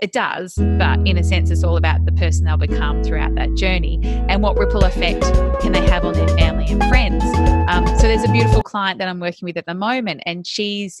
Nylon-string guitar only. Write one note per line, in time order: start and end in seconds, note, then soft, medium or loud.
0.57 2.65 G#3 medium
0.57 2.66 B3 medium
0.57 2.67 E4 medium
2.68 3.98 A3 medium
2.68 3.99 B3 medium
2.68 4.00 E4 medium
4.03 4.82 A3 soft
4.03 4.82 B3 soft
4.03 4.82 E4 medium
4.95 5.03 G#3 medium
4.95 5.03 B3 medium
4.95 5.04 E4 medium
5.08 5.16 G#3 medium
5.08 5.17 B3 medium
5.08 5.17 E4 medium
5.22 5.46 G#3 medium
5.22 5.46 B3 medium
5.22 5.47 F#4 medium
5.62 5.85 G#3 medium
5.62 5.86 B3 medium
5.62 5.86 E4 medium
6.02 6.09 G#3 medium
6.02 6.09 B3 medium
6.02 6.10 E4 medium
6.14 6.31 G#3 medium
6.14 6.31 B3 medium
6.14 6.31 E4 medium
6.41 6.57 G#3 medium
6.41 6.58 B3 medium
6.41 6.58 E4 medium
6.68 6.92 G#3 medium
6.68 6.92 B3 medium
6.68 6.92 E4 medium
7.08 7.15 A3 medium
7.08 7.16 B3 medium
7.08 7.16 E4 medium
7.20 7.28 A3 medium
7.20 7.29 B3 medium
7.20 7.29 E4 medium
7.35 7.58 A3 medium
7.35 7.58 B3 medium
7.35 7.59 E4 medium
7.72 7.97 A3 medium
7.72 7.97 B3 medium
7.72 7.98 E4 medium
8.14 8.21 A3 medium
8.14 8.22 B3 medium
8.14 8.22 E4 medium
8.26 8.43 A3 medium
8.26 8.43 B3 medium
8.26 8.43 E4 medium
8.51 8.62 A3 medium
8.51 8.62 B3 medium
8.51 8.62 F#4 medium